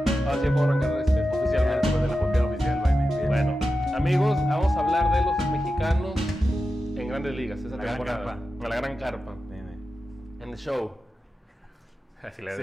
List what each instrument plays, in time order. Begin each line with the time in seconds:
Already playing: tine electric piano D#4
0.06 upright bass B1, flute C#5, snare, closed hi-hat
0.31 tine electric piano C#4, flute B4, snare, closed hi-hat
0.43 upright bass C#3
0.56 tine electric piano C#4, closed hi-hat
0.82 upright bass D#2, tine electric piano D#4, flute D#5, closed hi-hat
1.07 upright bass G#1, flute D#5, kick, closed hi-hat
1.33 tine electric piano F4, closed hi-hat
1.45 upright bass G#1
1.58 tine electric piano F#4, kick, closed hi-hat
1.83 upright bass F#1, tine electric piano D#4, snare, closed hi-hat
2.08 tine electric piano F4, flute D#5, closed hi-hat
2.21 upright bass G#2
2.34 tine electric piano F4, kick, closed hi-hat
2.59 upright bass B1, tine electric piano D#4, flute F#5, snare, closed hi-hat
2.84 upright bass C#2, tine electric piano C#4, flute F5, kick, closed hi-hat
3.09 tine electric piano F4, flute D#5, closed hi-hat
3.23 upright bass C#2
3.35 tine electric piano D#4, flute F5, closed hi-hat
3.60 upright bass B1, flute F#5, cross-stick, closed hi-hat
3.86 tine electric piano C#4, closed hi-hat
3.99 upright bass C#3
4.12 tine electric piano C#4, flute F#5, closed hi-hat
4.36 upright bass C#3, tine electric piano D#4, closed hi-hat
4.62 upright bass G#1, flute G#5, kick, closed hi-hat
4.87 tine electric piano F4, closed hi-hat
5.01 upright bass G#1
5.14 tine electric piano F#4, kick, closed hi-hat
5.38 upright bass F#1, tine electric piano D#4, cross-stick, closed hi-hat
5.65 tine electric piano F4, closed hi-hat
5.78 upright bass G#2
5.90 tine electric piano F4, kick, high tom
6.15 upright bass G#2, tine electric piano D#4, snare
6.29 floor tom
6.41 upright bass G#1, tine electric piano G#3 B3, kick, open hi-hat
6.49 tine electric piano D#4 G#4